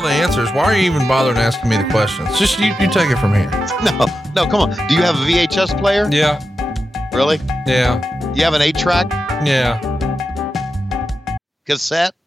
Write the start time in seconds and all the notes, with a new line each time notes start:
Already playing: A4
0.00 D2
0.09 F3 A3 C4 G4 A4, closed hi-hat, low agogo
0.27 G2 A3 D4 G4, kick, closed hi-hat
0.46 G2, closed hi-hat, low agogo
0.63 G2 A3 D4 G4 A4, closed hi-hat, low agogo
0.81 snare, closed hi-hat
0.91 G2
1.00 G4, closed hi-hat, low agogo
1.09 C3
1.17 A3 D4 G4 A4, closed hi-hat
1.35 C3 C4 D4 G4, kick, crash, low agogo
1.54 closed hi-hat, low agogo
1.63 D3, muted clean electric guitar stroke
1.72 C4 D4 G4, closed hi-hat
1.81 C4
1.89 C3 D4, snare, closed hi-hat, low agogo
1.98 F4
2.08 G2 G4, closed hi-hat
2.26 C4 D4 G4, kick, closed hi-hat, low agogo
2.34 A3 B4
2.44 C5, kick, closed hi-hat
2.53 E4
2.61 A2 G4, closed hi-hat, low agogo
2.71 C5
2.79 G2 C4 D4 G4 D5, closed hi-hat, low agogo
2.89 C5
2.98 B4, snare, closed hi-hat
3.07 C3 G4
3.16 kick, closed hi-hat, low agogo
3.33 G2 C4 D4 G4, closed hi-hat
3.52 F2 F3 A3 C4 G4, kick, closed hi-hat, low agogo
3.61 A4
3.70 B4, closed hi-hat, low agogo
3.78 C2 G#4
3.87 F3 A3 C4 G4 A4, closed hi-hat
4.06 D2, snare, closed hi-hat, low agogo
4.25 D3, closed hi-hat
4.42 F3 A3 C4 G4, kick, closed hi-hat, low agogo
4.52 D2
4.60 G2 A3 D4 G4, kick, closed hi-hat
4.78 G2 G4, closed hi-hat, low agogo
4.96 A2 A3 D4 G4 A4, closed hi-hat, low agogo
5.14 snare, closed hi-hat
5.24 A2
5.32 kick, closed hi-hat, low agogo
5.50 G2 A3 D4 G4, closed hi-hat
5.68 C2 C4 D4 G4, kick, closed hi-hat, low agogo
5.87 closed hi-hat, low agogo
5.96 D2
6.04 C4 D4, muted nylon-string guitar stroke, closed hi-hat
6.22 C2, snare, closed hi-hat, low agogo
6.40 G2, closed hi-hat
6.58 C4 D4 G4, kick, closed hi-hat, low agogo
6.68 A2
6.76 kick, closed hi-hat
6.94 A1, closed hi-hat, low agogo
7.12 G2 C4 D4 G4, snare, closed hi-hat, low agogo
7.30 snare, closed hi-hat
7.40 C2
7.48 kick, closed hi-hat, low agogo
7.66 C2 C4 D4 G4, closed hi-hat
7.84 F2 F3 A3 C4 G4, kick, closed hi-hat, low agogo
8.03 closed hi-hat, low agogo
8.12 C2
8.20 F3 A3 C4 G4, closed hi-hat
8.39 D2, snare, closed hi-hat, low agogo
8.57 D3, closed hi-hat
8.74 F3 A3 C4 G4, kick, closed hi-hat, low agogo
8.85 F#2
8.92 G2 A3 D4 G4, kick, closed hi-hat
9.11 G2 G4, closed hi-hat, low agogo
9.28 A2 A3 D4 G4 A4, snare, closed hi-hat, low agogo
9.47 snare, closed hi-hat
9.57 A2
9.65 kick, closed hi-hat, low agogo
9.81 C#2 A3 D4 G4, closed hi-hat
10.00 C2 G3 C4 D4 G4, kick, closed hi-hat, low agogo
10.19 closed hi-hat, low agogo
10.29 D2
10.35 G3 C4 D4 G4, closed hi-hat
10.55 C2, snare, closed hi-hat, low agogo
10.73 G2, closed hi-hat
10.90 G3 C4 D4 G4, kick, closed hi-hat, low agogo
11.01 A2
11.09 kick, closed hi-hat
11.27 A1, closed hi-hat, low agogo